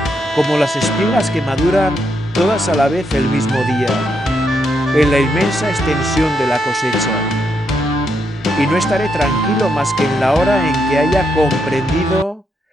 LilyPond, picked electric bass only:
\new Staff \with { instrumentName = "Picked electric bass" } { \clef bass \time 4/4 \key a \minor \tempo 4 = 79 r4 a,,8 a,,8 d,8 a,,8 g,,8 a,,8 | a,,8 a,,8 a,,8 c,4 dis,8 a,,8 e,8 | r4 a,,8 a,,8 d,8 a,,8 g,,8 a,,8 | a,,8 a,,8 a,,8 c,4 dis,8 a,,8 e,8 | }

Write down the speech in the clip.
como las espigas que maduran todas a la vez el mismo día, en la inmensa extensión de la cosecha y no estaré tranquilo más que en la hora en que haya comprendido